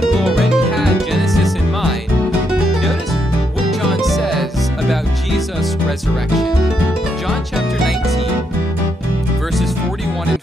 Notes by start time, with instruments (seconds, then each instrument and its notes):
0.02 steel-string acoustic guitar A#4
0.11 upright bass F#2, steel-string acoustic guitar B2 F#3 A3 D#4 F#4 A4 B4
0.26 steel-string acoustic guitar B4
0.35 upright bass B2, steel-string acoustic guitar B2 F#3 A3 D#4 F#4 B4 D#5
0.51 steel-string acoustic guitar C5
0.60 upright bass E2, steel-string acoustic guitar E3 G3 B3 D4 E4 G4 B4
0.77 steel-string acoustic guitar D4
0.84 upright bass F#2, steel-string acoustic guitar E3 G3 B3 D4 E4 F#4 G4 B4
0.99 steel-string acoustic guitar B4, muted upright bass stroke
1.09 upright bass G2, steel-string acoustic guitar E3 G3 B3 D4 E4 G4 A4 B4
1.33 upright bass F#2, steel-string acoustic guitar E3 G3 B3 D4 E4 G4 B4
1.58 upright bass E2, steel-string acoustic guitar E3 G3 B3 D4 E4 G4 B4
1.83 upright bass D2, steel-string acoustic guitar E3 G3 B3 D4 E4 G4 B4
2.07 upright bass B1, steel-string acoustic guitar B2 F#3 A3 D#4 F#4 B4
2.22 muted upright bass stroke
2.32 upright bass F#1, steel-string acoustic guitar B2 F#3 A3 D#4 F#4 B4
2.49 steel-string acoustic guitar F#4
2.57 upright bass E2, steel-string acoustic guitar E3 G3 B3 D4 E4 G4 B4
2.74 steel-string acoustic guitar A4
2.83 steel-string acoustic guitar E3 G3 B3 D4 E4 G4 B4
3.00 steel-string acoustic guitar B4
3.07 upright bass B1, steel-string acoustic guitar E3 G3 B3 D4 E4 G4 A4 B4
3.32 steel-string acoustic guitar E3 G3 B3 D4 E4 G4 B4
3.56 upright bass G2, steel-string acoustic guitar D3 F3 B3 D4 G4
3.73 steel-string acoustic guitar A4
3.82 steel-string acoustic guitar D3 F3 B3 D4 G4 B4
3.99 steel-string acoustic guitar C5
4.05 upright bass D2, steel-string acoustic guitar D3 F3 B3 D4 G4 D5
4.32 steel-string acoustic guitar D3 F3 B3 D4 G4
4.54 upright bass C2, steel-string acoustic guitar C3 G3 B3 E4 G4
4.79 upright bass B1, steel-string acoustic guitar C3 G3 B3 E4 G4
5.04 upright bass C2, steel-string acoustic guitar C3 G3 B3 E4 G4
5.29 upright bass D2, steel-string acoustic guitar C3 G3 B3 E4 G4
5.54 upright bass E2, steel-string acoustic guitar E3 G3 B3 D4 E4 G4 B4
5.79 steel-string acoustic guitar E3 G3 B3 D4 E4 G4 B4
6.03 upright bass A1, steel-string acoustic guitar C#3 E3 G3 A3 C#4 E4 G4 A4
6.29 steel-string acoustic guitar C#3 E3 G3 A3 C#4 E4 G4 A4
6.53 upright bass D2, steel-string acoustic guitar D3 F#3 A3 C#4 F#4 A4
6.70 steel-string acoustic guitar A4
6.77 upright bass E2, steel-string acoustic guitar D3 F#3 A3 C#4 F#4 A4
6.96 steel-string acoustic guitar B4
7.02 upright bass D2, steel-string acoustic guitar D3 F#3 A3 C#4 F#4 A4 C#5
7.27 upright bass C#2, steel-string acoustic guitar D3 F#3 A3 C#4 F#4 A4
7.52 upright bass B1, steel-string acoustic guitar B2 F#3 A3 D#4 F#4 B4 D#5
7.78 steel-string acoustic guitar B2 F#3 A3 D#4 F#4 B4 F#5
7.94 steel-string acoustic guitar F#5
8.01 upright bass C2, steel-string acoustic guitar B2 F#3 A3 D#4 F#4 B4
8.05 steel-string acoustic guitar B4
8.26 upright bass D#2, steel-string acoustic guitar B2 F#3 A3 D#4 F#4 B4
8.51 upright bass E2, steel-string acoustic guitar E3 G3 B3 D4 E4 G4 B4
8.77 steel-string acoustic guitar E3 G3 B3 D4 E4 G4 B4
9.01 upright bass B1, steel-string acoustic guitar E3 G3 B3 D4 E4 G4 B4
9.26 steel-string acoustic guitar E3 G3 B3 D4 E4 G4 B4
9.50 upright bass B1, steel-string acoustic guitar B2 F3 A3 D4 A4 B4
9.75 steel-string acoustic guitar B2 F3 A3 D4 A4 B4
10.00 upright bass E2, steel-string acoustic guitar E3 B3 D4 G#4 B4
10.25 steel-string acoustic guitar E3 B3 D4 G#4 B4
10.29 steel-string acoustic guitar F#4